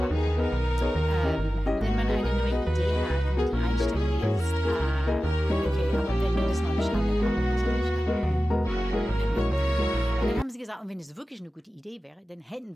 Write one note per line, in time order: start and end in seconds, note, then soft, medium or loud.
0.00 0.13 F#4 medium
0.10 0.47 D#2 loud
0.10 0.77 D#3 medium
0.10 0.92 B3 medium
0.10 0.40 D#4 medium
0.10 0.41 G#4 medium
0.10 0.38 G#4 medium
0.38 0.48 B3 medium
0.38 0.48 D#4 medium
0.38 1.64 D#4 medium
0.38 0.48 G#4 medium
0.38 1.67 A#4 loud
0.38 0.48 D#5 medium
0.42 1.68 A#4 medium
0.52 0.89 B1 loud
0.81 0.91 B3 medium
0.81 0.91 D#4 medium
0.81 0.91 G#4 medium
0.81 0.91 C#5 medium
0.95 1.32 D#2 medium
0.95 1.62 D#3 medium
1.23 1.33 C#4 medium
1.23 1.33 E4 medium
1.23 1.34 G4 medium
1.23 1.34 D#5 medium
1.38 1.74 G1 medium
1.66 1.76 C#4 medium
1.66 1.76 E4 medium
1.66 1.76 G4 medium
1.66 1.76 D#5 loud
1.77 2.10 F#4 medium
1.77 1.82 G#4 medium
1.81 2.17 G#1 medium
1.81 2.48 G#2 medium
1.81 2.63 B3 medium
1.81 2.63 D#4 medium
1.81 2.08 F#4 medium
2.08 2.18 B3 medium
2.08 2.19 F#4 medium
2.08 2.25 G#4 medium
2.08 2.19 G#4 medium
2.08 2.25 G#4 medium
2.08 2.19 D#5 medium
2.23 2.60 B1 medium
2.23 2.53 A#4 medium
2.51 2.61 B3 medium
2.51 2.62 F#4 medium
2.51 2.62 G#4 medium
2.51 2.66 B4 medium
2.51 2.62 D#5 medium
2.66 3.03 D#2 medium
2.66 3.48 D#4 medium
2.66 3.48 F#4 medium
2.66 3.33 B4 loud
2.95 3.04 B3 medium
2.95 3.04 F#4 medium
2.95 3.05 G#4 soft
2.95 3.05 D#5 medium
3.10 3.46 C#2 medium
3.37 3.46 B3 medium
3.37 3.46 F#4 medium
3.37 3.47 G#4 medium
3.37 3.55 G#4 medium
3.37 3.45 G#4 medium
3.37 3.47 A#4 medium
3.52 3.89 A#1 loud
3.52 4.19 A#2 medium
3.52 4.33 C#4 medium
3.52 4.33 E4 medium
3.52 3.92 A#4 medium
3.52 3.96 A#4 medium
3.79 3.89 A#3 medium
3.79 3.89 E4 medium
3.79 3.89 G#4 medium
3.79 3.90 C#5 medium
3.95 4.18 C#2 medium
3.95 4.23 G#4 medium
3.95 4.27 G#4 medium
4.22 4.38 G#2 medium
4.22 4.32 A#3 medium
4.22 4.32 E4 medium
4.22 4.37 F#4 medium
4.22 4.41 F#4 medium
4.22 4.32 G#4 medium
4.22 4.32 C#5 medium
4.37 4.73 E2 medium
4.37 5.19 C#4 medium
4.37 5.19 E4 medium
4.37 5.08 A#4 medium
4.37 5.09 A#4 loud
4.65 4.75 A#3 medium
4.65 4.75 E4 medium
4.65 4.75 G#4 medium
4.65 4.75 A#4 medium
4.80 5.16 C#2 medium
5.07 5.17 A#3 medium
5.07 5.17 E4 medium
5.07 5.17 G#4 medium
5.07 5.17 D#5 medium
5.22 5.60 D#2 medium
5.22 5.90 D#3 medium
5.22 6.04 C#4 medium
5.22 6.04 G4 medium
5.22 5.49 A#4 medium
5.22 5.54 A#4 medium
5.50 5.60 G3 medium
5.50 5.60 D#4 medium
5.50 5.60 E4 medium
5.50 5.65 C#5 medium
5.50 5.60 C#5 medium
5.50 5.67 C#5 medium
5.64 6.02 C#2 medium
5.64 5.93 B4 medium
5.93 6.03 G3 medium
5.93 6.03 D#4 medium
5.93 6.03 E4 medium
5.93 6.08 A#4 medium
5.93 6.03 A#4 medium
5.93 6.09 A#4 medium
6.08 6.53 A#1 loud
6.08 6.35 A#3 medium
6.08 6.36 C#4 medium
6.08 6.36 G4 medium
6.36 6.45 G3 medium
6.36 6.90 A#3 medium
6.36 6.90 C#4 medium
6.36 6.46 D#4 medium
6.36 6.46 E4 medium
6.36 6.82 G4 medium
6.36 6.77 G4 medium
6.36 6.46 C#5 medium
6.51 6.87 D#2 medium
6.78 6.88 G3 medium
6.78 6.88 D#4 medium
6.78 6.88 E4 medium
6.78 6.93 A#4 medium
6.78 6.96 A#4 medium
6.78 6.88 E5 medium
6.92 7.30 G#1 medium
6.92 7.60 G#2 medium
6.92 7.19 B3 medium
6.92 7.75 D#4 medium
6.92 7.21 G#4 medium
6.92 7.24 G#4 medium
7.20 7.31 G#3 medium
7.20 8.46 A#3 medium
7.20 8.45 B3 medium
7.20 7.31 B3 medium
7.20 8.50 F#4 medium
7.20 7.32 F#4 medium
7.20 8.51 F#4 loud
7.20 7.32 A#4 medium
7.37 7.81 B1 medium
7.65 7.74 G#3 medium
7.65 7.74 B3 medium
7.65 7.74 F#4 medium
7.65 7.75 A#4 medium
7.80 8.16 D#2 medium
8.07 8.17 G#3 medium
8.07 8.17 B3 medium
8.07 8.17 F#4 medium
8.07 8.17 A#4 medium
8.07 8.21 D#5 medium
8.22 8.67 D#2 medium
8.22 8.49 F#5 medium
8.50 8.60 G#3 medium
8.50 8.60 B3 medium
8.50 8.60 F#4 medium
8.50 8.60 A#4 medium
8.50 8.64 A#5 medium
8.65 9.02 F#1 medium
8.65 10.33 F#3 medium
8.65 9.47 A#3 medium
8.65 10.33 A#3 medium
8.65 9.47 C#4 medium
8.65 10.33 E4 medium
8.65 8.95 F#4 medium
8.65 8.92 F#4 medium
8.65 10.33 G#4 medium
8.93 9.02 G#3 medium
8.93 9.03 E4 medium
8.93 9.03 F#4 medium
8.93 9.11 G#4 medium
8.93 9.08 G#4 medium
8.93 9.03 A#4 medium
9.07 9.32 G#1 loud
9.07 9.36 A#4 medium
9.07 9.40 A#4 medium
9.36 9.49 A#1 medium
9.36 9.46 G#3 medium
9.36 9.46 E4 medium
9.36 9.46 F#4 medium
9.36 9.46 A#4 medium
9.36 9.49 C#5 medium
9.36 9.52 C#5 medium
9.50 9.87 C#2 medium
9.50 10.32 E4 medium
9.50 10.32 A#4 medium
9.50 10.18 C#5 loud
9.50 10.25 C#5 loud
9.78 9.88 G#3 medium
9.78 9.88 E4 medium
9.78 9.88 F#4 medium
9.78 9.88 A#4 medium
9.94 10.30 A#1 medium
10.20 10.31 G#3 medium
10.20 10.31 E4 medium
10.20 10.31 F#4 medium
10.20 10.34 G#4 medium
10.20 10.40 G#4 medium
10.20 10.31 A#4 medium
10.35 10.42 B1 loud
10.35 10.42 B2 medium
10.35 10.42 D#3 medium
10.35 10.42 A3 medium
10.35 10.42 C#4 medium
10.35 10.42 D#4 medium
10.35 10.42 A4 medium